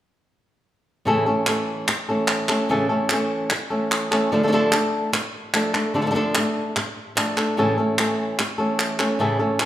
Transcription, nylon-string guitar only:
1.05 A2 C#3 E3 A3 C#4 A4
1.26 E3 A3 C#4 A4
1.46 E3 A3 C#4 A4
1.87 muted nylon-string guitar stroke
2.09 E3 A3 C#4 A4
2.49 E3 A3 C#4 A4
2.69 A2 C#3 E3 A3 C#4 A4
2.89 E3 A3 C#4 A4
3.10 E3 A3 C#4 A4
3.51 muted nylon-string guitar stroke
3.70 E3 A3 C#4 A4
4.11 E3 A3 C#4 A4
4.32 D3 F3 A3 D4 A4
4.43 F3 A3 D4 A4
4.48 F3 A3 D4 A4
4.52 D3 F3 A3 D4 A4
4.72 A3 D4 A4
5.13 muted nylon-string guitar stroke
5.54 F3 A3 D4 A4
5.74 A3 D4 A4
5.94 D3 F3 A3 D4 A4
6.01 F3 A3 D4 A4
6.06 F3 A3 D4 A4
6.11 D3 F3 A3 D4 A4
6.15 F3 A3 D4 A4
6.36 A3 D4 A4
6.76 muted nylon-string guitar stroke
7.15 F3 A3 D4 A4
7.37 A3 D4 A4
7.57 A2 C#3 E3 A3 C#4 A4
7.78 E3 A3 C#4 A4
7.99 E3 A3 C#4 A4
8.39 muted nylon-string guitar stroke
8.58 E3 A3 C#4 A4
8.99 E3 A3 C#4 A4
9.19 A2 C#3 E3 A3 C#4 A4
9.39 E3 A3 C#4 A4
9.59 E3 A3 C#4 A4

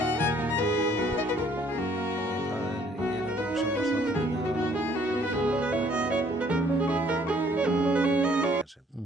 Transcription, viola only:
0.19 D#4
0.58 G#4
0.98 G#4
1.37 F4
1.77 A#3
2.99 F#4
3.28 A#4
3.37 B4
3.57 C#5
3.77 B4
4.07 A#4
4.15 G#4
4.46 F#4
4.55 F#4
4.75 G#4
4.94 F#4
5.23 B4
5.33 G#4
5.62 B4
5.72 C#5
5.91 D#5
6.11 C#5
6.41 B4
6.50 A#4
6.79 G#4
6.89 G#4
7.09 A#4
7.28 G#4
7.57 C#5
7.66 G#4
7.96 B4
8.05 C#5
8.24 D#5
8.43 C#5

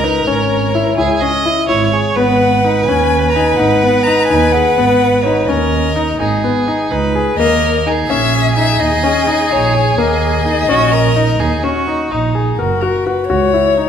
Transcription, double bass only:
Already playing: C#2
0.27 G#1
0.98 C#2
1.69 G#1
2.16 G#1
2.88 D#2
3.59 G#1
4.31 D#2
4.78 G#1
5.48 D#2
6.19 G#1
6.91 C#2
7.38 D#2
8.09 A#1
8.80 D#2
9.51 A#1
9.98 D#2
10.70 A#1
11.40 D#2
12.10 A#1
12.59 F#1
13.29 C#2

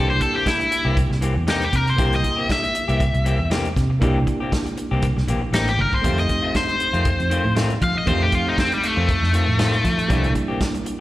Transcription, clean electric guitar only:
Already playing: E3 A#3 C4 G4
0.20 muted clean electric guitar stroke
0.34 A#3 C4 G4
0.45 muted clean electric guitar stroke
0.60 muted clean electric guitar stroke
0.71 muted clean electric guitar stroke
0.85 E3 A#3 C4 G4
1.10 muted clean electric guitar stroke
1.21 E3 A#3 C4 G4
1.35 muted clean electric guitar stroke
1.47 E3 A#3 C4 G4
1.72 muted clean electric guitar stroke
1.86 muted clean electric guitar stroke
1.98 E3 A#3 C4 G4
2.23 muted clean electric guitar stroke
2.36 A#3 C4 G4
2.49 muted clean electric guitar stroke
2.63 muted clean electric guitar stroke
2.74 muted clean electric guitar stroke
2.88 E3 A#3 C4 G4
3.14 muted clean electric guitar stroke
3.24 E3 A#3 C4 G4
3.39 muted clean electric guitar stroke
3.50 E3 A#3 C4 G4
3.76 muted clean electric guitar stroke
3.90 muted clean electric guitar stroke
4.01 E3 A#3 C4 G4
4.27 muted clean electric guitar stroke
4.40 A#3 C4 G4
4.52 muted clean electric guitar stroke
4.66 muted clean electric guitar stroke
4.77 muted clean electric guitar stroke
4.91 E3 A#3 C4 G4
5.17 muted clean electric guitar stroke
5.28 E3 A#3 C4 G4
5.42 muted clean electric guitar stroke
5.53 E3 A#3 C4 G4
5.78 muted clean electric guitar stroke
5.92 muted clean electric guitar stroke
6.03 D#3 A3 C4 F4
6.29 muted clean electric guitar stroke
6.42 A3 C4 F4
6.54 muted clean electric guitar stroke
6.68 muted clean electric guitar stroke
6.80 muted clean electric guitar stroke
6.93 D#3 A3 C4 F4
7.19 muted clean electric guitar stroke
7.30 D#3 A3 C4 F4
7.45 muted clean electric guitar stroke
7.55 D#3 A3 C4 F4
7.81 muted clean electric guitar stroke
7.95 muted clean electric guitar stroke
8.07 D#3 A3 C4 F4
8.32 muted clean electric guitar stroke
8.46 A3 C4 F4
8.71 muted clean electric guitar stroke
8.83 muted clean electric guitar stroke
8.96 D#3 A3 C4 F4
9.22 muted clean electric guitar stroke
9.33 D#3 A3 C4 F4
9.47 muted clean electric guitar stroke
9.58 D#3 A3 C4 F4
9.83 muted clean electric guitar stroke
9.97 muted clean electric guitar stroke
10.09 E3 A#3 C4 G4
10.35 muted clean electric guitar stroke
10.48 A#3 C4 G4
10.60 muted clean electric guitar stroke
10.75 muted clean electric guitar stroke
10.85 muted clean electric guitar stroke

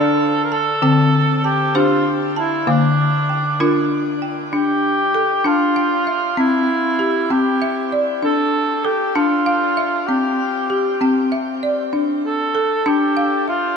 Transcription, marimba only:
Already playing: D4 A4 D5 F5
0.52 A5
0.82 D3 C4 G5
1.44 A5
1.75 D4 G4 C5
2.36 A5
2.67 D3 A#3 F5
3.29 G5
3.60 D4 F4 A#4
4.22 G5
4.53 D4
5.14 A4
5.44 D4 A5
5.76 F5
6.07 E5
6.37 C4
6.99 G4
7.30 C4 G5
7.62 E5
7.92 D5
8.23 D4
8.85 A4
9.15 D4 A5
9.46 F5
9.77 E5
10.09 C4
10.70 G4
11.01 C4 G5
11.32 E5
11.63 D5
11.93 D4
12.55 A4
12.86 D4 A5
13.17 F5
13.48 E5

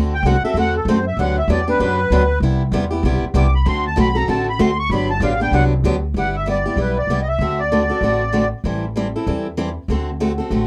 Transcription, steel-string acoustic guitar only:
Already playing: D3 A3 C4 F#4 A4
0.25 D3 A3 C4 F#4 A4
0.45 C4 F#4 A4
0.56 D3 A3 C4 F#4 A4
0.88 D3 A3 C4 F#4 A4
1.19 D3 F#3 B3 D4 G4
1.49 D3 F#3 B3 D4 G4
1.68 B3 D4 G4
1.80 D3 F#3 B3 D4 G4
2.12 D3 F#3 B3 D4 G4
2.42 C3 G3 B3 E4 G4
2.73 C3 G3 B3 E4 G4
2.91 B3 E4 G4
3.05 C3 G3 B3 E4 G4
3.34 C3 G3 B3 E4 G4
3.66 D3 A3 C4 F#4 A4
3.96 D3 A3 C4 F#4 A4
4.15 C4 F#4 A4
4.28 D3 A3 C4 F#4 A4
4.59 D3 A3 C4 F#4 A4
4.91 D3 F#3 B3 D4 G4
5.21 D3 F#3 B3 D4 G4
5.40 B3 D4 G4
5.53 D3 F#3 B3 D4 G4
5.85 D3 F#3 B3 D4 G4
6.16 G3 B3 E4 G4
6.46 G3 B3 E4 G4
6.66 B3 E4 G4
6.77 G3 B3 E4 G4
7.10 G3 B3 E4 G4
7.41 D3 A3 C4 F#4 A4
7.72 D3 A3 C4 F#4 A4
7.90 C4 F#4 A4
8.03 D3 A3 C4 F#4 A4
8.33 D3 A3 C4 F#4 A4
8.65 E3 G3 C4 E4 A4
8.96 E3 G3 C4 E4 A4
9.16 C4 E4 A4
9.27 E3 G3 C4 E4 A4
9.57 E3 G3 C4 E4 A4
9.89 D3 A3 C4 F#4 A4
10.20 D3 A3 C4 F#4 A4
10.38 C4 F#4 A4
10.51 D3 A3 C4 F#4 A4

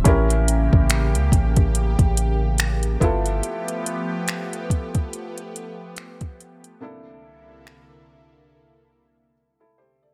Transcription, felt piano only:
0.04 C#4 E4 G4 A#4
3.00 B3 E4 F4 A4
6.80 C3 A#3 D4 E4 A4
9.60 E4 A4
9.78 G4 C5
10.03 A4 D5

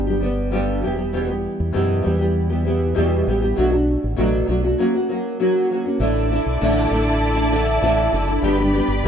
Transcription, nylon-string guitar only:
0.07 G3 B3 D4 G4
0.20 G3 B3 D4 G4
0.51 G2 D3 G3 B3 D4 G4
0.82 E3 G3 B3 G4
0.95 E3 G3 B3 G4
1.13 E2 B2 E3 G3 B3 G4
1.28 E3 G3 B3 G4
1.73 E2 B2 E3 B3 G4
2.02 E3 G3 B3 G4
2.19 E3 G3 B3 G4
2.50 E3 G3 B3 G4
2.65 E3 G3 B3 G4
2.94 E2 B2 E3 G3 B3 G4
3.26 E3 G3 B3 G4
3.41 E3 G3 B3 G4
3.56 B2 F#3 A3 D4 F#4
3.71 A3 D4 F#4
4.16 B2 F#3 A3 D4 F#4
4.47 F#3 A3 D4 F#4
4.64 A3 D4 F#4
4.78 F#3 A#3 C#4 F#4
4.95 A#3 C#4 F#4
5.09 F#3 A#3 C#4 F#4
5.40 F#3 A#3 C#4 F#4
5.70 F#3 A#3 C#4 F#4
5.84 A#3 C#4 F#4
6.00 A2 D3 A3 D4 E4
6.30 D3 A3 D4 E4
6.61 A2 D3 A3 D4 E4
6.90 D3 A3 D4 E4
7.34 A3 D4 E4
7.51 D3 A3 D4 E4
7.82 A2 D3 A3 D4 E4
8.12 D3 A3 D4 E4
8.27 A3 D4 E4
8.42 G2 D3 G3 B3 D4 G4
8.59 G3 B3 D4 G4
8.74 G3 B3 D4 G4

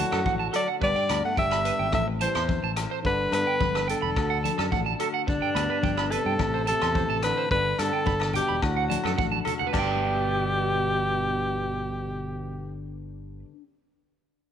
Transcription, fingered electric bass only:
0.12 F#2
0.26 A1
0.82 G1
1.10 D2
1.37 G1
1.79 G#1
1.93 A1
2.35 E2
2.63 A1
3.04 G1
3.32 G2
3.60 G1
4.03 E1
4.17 D2
4.58 F#2
4.72 A1
5.28 G1
5.55 D2
5.83 G1
6.25 G2
6.39 A1
6.82 E2
7.09 A1
7.51 G1
7.79 G2
8.07 G1
8.50 E1
8.63 D2
9.04 F#2
9.18 A1
9.74 G1

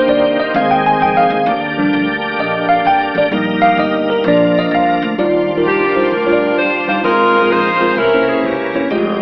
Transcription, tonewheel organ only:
Already playing: D#3 A#3 C4 G4
0.56 D#3 G#3 C4 G#4
1.48 D3 A#3 D4 G4
3.33 G3 A#3 D#4 A#4
4.23 F3 A#3 D4 A#4
5.18 F3 F#3 D4 F4
5.24 G3
7.04 F3 A#3 C4 G#4
7.97 C3 E3 C#4 A#4
8.90 F3 G3 D#4 G5
8.96 G#3

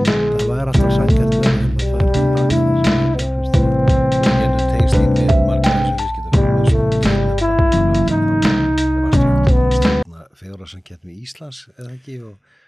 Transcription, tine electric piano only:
Already playing: D3 F3 G#3 B3 E4
0.75 C3 G3 A3 B3 E4
2.14 C3 G3 A3 B3 D4
3.53 C3 G3 A3 E4 B4
4.93 C3 G3 A3 D4 B4
5.29 E5
5.64 G5
5.99 A5
6.32 C3 G3 A3 B3 E4
7.72 C#3 E3 F#3 A#3 C#4
9.13 D3 F#3 A3 B3 C#4

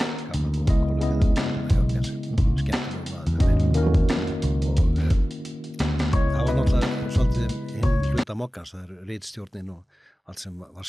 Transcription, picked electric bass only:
0.34 D2
0.68 C#2
1.56 muted picked electric bass stroke
1.71 B1
2.38 C#2
3.27 E2
3.41 D#2
4.29 muted picked electric bass stroke
4.44 C#2
4.78 D#2
5.80 D2
6.14 C#2
7.02 muted picked electric bass stroke
7.16 B1
7.84 C#2

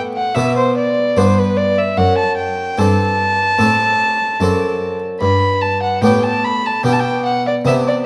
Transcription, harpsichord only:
Already playing: A2 B3 D4 B4
0.35 B2 B3 D4 B4
1.17 G2 B3 D4 B4
1.98 F#2
2.78 G2 C4 D4 A4
3.58 A2 C4 D4 A4
4.40 F#2 C4 D4 A4
5.21 G2
6.02 A2 B3 D4 G4
6.83 B2 B3 D4 G4
7.65 C3 B3 D4 G4

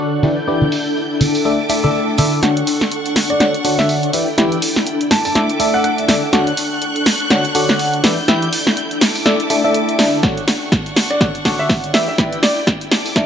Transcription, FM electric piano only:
Already playing: D3 D4 F#4 A4 C#5 D5
0.23 E3 D4 E4 G4 B4 D5
0.48 E3 D4 E4 G4 B4 D5
1.45 A3 D4 E4 A4 D5 E5
1.70 A3 D4 E4 A4 D5 E5
1.84 A3 D4 E4 A4 D5 E5
2.18 D3 D4 E4 A4 D5 E5
2.43 D3 F#4 A4 C#5 D5 F#5
3.40 D3 F#4 A4 C#5 D5 F#5
3.65 D3 F#4 A4 C#5 D5 F#5
4.13 E3 E4 G4 B4 D5 E5
4.38 E3 E4 G4 B4 D5 E5
5.35 A3 D4 E4 A4 D5 E5
5.60 A3 D4 E4 A4 D5 E5
6.08 D3 D4 E4 A4 D5 E5
6.33 D3 F#4 A4 C#5 D5 F#5
7.30 D3 F#4 A4 C#5 D5 F#5
7.55 D3 F#4 A4 C#5 D5 F#5
8.04 E3 E4 G4 B4 D5 E5
8.28 E3 E4 G4 B4 D5 E5
9.26 A3 D4 E4 A4 D5 E5
9.50 A3 D4 E4 A4 D5 E5
9.64 A3 D4 E4 A4 D5 E5
9.99 D3 D4 E4 A4 D5 E5
10.23 D3 F#4 A4 C#5 D5 F#5
11.21 D3 F#4 A4 C#5 D5 F#5
11.45 D3 F#4 A4 C#5 D5 F#5
11.94 E3 E4 G4 B4 D5 E5
12.18 E3 E4 G4 B4 D5 E5
13.16 A3 D4 E4 A4 D5 E5

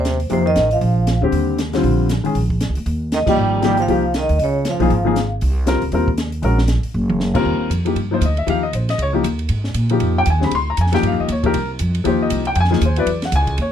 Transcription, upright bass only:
Already playing: D#2
0.30 F2
0.56 A1
0.81 A#1
1.22 D2
1.32 D#2
1.83 A#1
2.24 muted upright bass stroke
2.35 A#1
2.69 C#2
2.77 D2
2.86 D#2
3.27 D#2
3.37 G#1
3.88 C2
4.29 D2
4.39 C#2
4.80 B1
4.90 G#1
5.42 C2
5.82 C#2
5.92 D#2
6.43 A#1
6.84 muted upright bass stroke
6.94 F#1
7.35 C#2
7.45 D#2
7.60 muted upright bass stroke
7.70 F2
7.95 G2
8.21 D2
8.47 D#2
8.73 A#1
8.98 C#2
9.24 D#2
9.49 G#2
9.74 A#2
10.00 F2
10.26 D#2
10.51 D2
10.77 F2
11.03 G2
11.12 F2
11.20 D#2
11.28 D#2
11.54 C2
11.80 F2
12.05 D#2
12.30 C2
12.56 F2
12.81 D#2
13.06 E2
13.32 C#2
13.58 D#2

